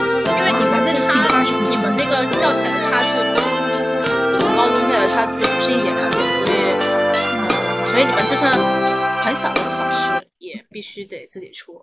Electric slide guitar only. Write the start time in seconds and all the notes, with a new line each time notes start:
Already playing: G4
0.27 C5
1.24 A#4
1.29 A4
1.99 C5
2.33 E5
2.86 D5
3.01 D5
3.35 C5
4.04 A#4
4.40 A4
5.43 C5
6.12 B4
6.81 D5
7.14 F5
8.13 F#5
8.19 G5
8.53 G5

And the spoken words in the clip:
因为你们这差，你你们那个教材的差距和普通高中教材的差距不是一点两点，所以，嗯嗯、所以你们就算很小的考试也必须得自己出。